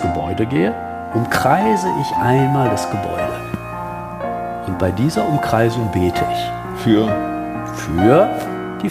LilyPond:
<<
  \new Staff \with { instrumentName = "Grand piano" } { \time 3/4 \key bes \minor \tempo 4 = 61 f''4~ f''16 ges''16 a''16 bes''16 a''16 ges''16 ees''16 f''16 | ees''4 des''4 f''4 | f''4 ees''4 ges''4 | }
  \new Staff \with { instrumentName = "Grand piano" } { \time 3/4 \key bes \minor f,8 bes8 <des' f'>8 f8 f,8 <c' f'>8 | bes,,8 f8 <bes f'>8 f,8 <bes f'>8 f8 | bes,,8 ges8 <bes ees'>8 bes,8 <bes ees'>8 ges8 | }
>>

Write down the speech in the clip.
Gebäude gehe, umkreise ich einmal das Gebäude. Und bei dieser Umkreisung bete ich Für für die